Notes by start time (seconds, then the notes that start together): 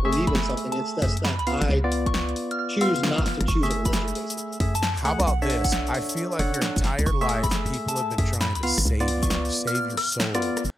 Already playing: F#1
0.05 A3 G#4 E5 C#6
0.13 cross-stick, open hi-hat
0.27 B5, kick, closed hi-hat
0.35 cross-stick, snare
0.50 closed hi-hat
0.57 open hi-hat
0.72 A5, closed hi-hat
1.02 F#2 A3 G#4 E5, kick, open hi-hat
1.17 closed hi-hat
1.24 B5, snare
1.39 C#2 B5, closed hi-hat
1.47 B3 F4 F5, open hi-hat
1.61 G#1, cross-stick, closed hi-hat
1.69 C#2
1.84 B3 F4 D5
1.92 cross-stick, open hi-hat
2.06 C#6, kick, closed hi-hat
2.14 cross-stick, snare
2.29 closed hi-hat
2.36 open hi-hat
2.51 F6, closed hi-hat
2.59 F6
2.81 B3 F4 F5 F6, open hi-hat
2.96 closed hi-hat
3.03 snare
3.18 kick, closed hi-hat
3.26 snare, open hi-hat
3.41 G#1, cross-stick, closed hi-hat
3.48 F#1 C#6, kick, cabasa
3.63 A3 G#4 E5 C#6, cabasa
3.71 cross-stick, open hi-hat
3.85 B5, kick, closed hi-hat, cabasa
3.93 cross-stick, snare, cabasa
4.08 closed hi-hat, cabasa
4.15 open hi-hat
4.30 closed hi-hat, cabasa
4.38 cabasa
4.53 cabasa
4.60 F#2 A3 G#4 E5, kick, open hi-hat
4.75 A5, closed hi-hat, cabasa
4.83 snare, cabasa
4.97 C#2, closed hi-hat, cabasa
5.05 A3 G#4 F#5, open hi-hat
5.20 C#2, cross-stick, closed hi-hat, cabasa
5.27 B1 F#5, cabasa
5.42 D4 A4 C#5 E5, cabasa
5.50 cross-stick, open hi-hat
5.64 F#5, kick, closed hi-hat, cabasa
5.72 cross-stick, snare, cabasa
5.87 closed hi-hat, cabasa
5.94 open hi-hat
6.09 closed hi-hat, cabasa
6.17 cabasa
6.32 cabasa
6.39 F#1 D4 A4 C#5 F#5, open hi-hat
6.54 closed hi-hat, cabasa
6.62 snare, cabasa
6.76 F#1, kick, closed hi-hat, cabasa
6.84 snare, open hi-hat
6.99 C#2, cross-stick, closed hi-hat, cabasa
7.06 F#1 C#6, kick, cabasa
7.21 A3 G#4 E5 C#6, cabasa
7.29 cross-stick, open hi-hat
7.43 B5, kick, closed hi-hat, cabasa
7.51 cross-stick, snare, cabasa
7.66 closed hi-hat, cabasa
7.74 open hi-hat
7.88 A5, closed hi-hat, cabasa
7.96 cabasa
8.11 cabasa
8.18 F#2 A3 G#4 E5, kick, open hi-hat
8.33 closed hi-hat, cabasa
8.41 B5, snare, cabasa
8.55 C#2 B5, closed hi-hat, cabasa
8.63 B3 F4 F5, open hi-hat
8.78 G#1, cross-stick, closed hi-hat, cabasa
8.85 C#2, cabasa
9.00 B3 F4 D5, closed hi-hat, cabasa
9.08 cross-stick, open hi-hat
9.23 C#6, kick, closed hi-hat, cabasa
9.30 cross-stick, snare, cabasa
9.45 closed hi-hat, cabasa
9.53 open hi-hat
9.67 F6, closed hi-hat, cabasa
9.75 F6, cabasa
9.90 cabasa
9.97 F6, cross-stick, open hi-hat
10.12 closed hi-hat, cabasa
10.20 cross-stick, snare, cabasa
10.35 B3 F4 D5, cross-stick, closed hi-hat, cabasa
10.42 open hi-hat
10.57 cross-stick, closed hi-hat, cabasa
10.65 F#1, cabasa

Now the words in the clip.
believe in something. It's just that I choose not to choose a religion, basically. How about this? I feel like your entire life, people have been trying to save you, save your soul,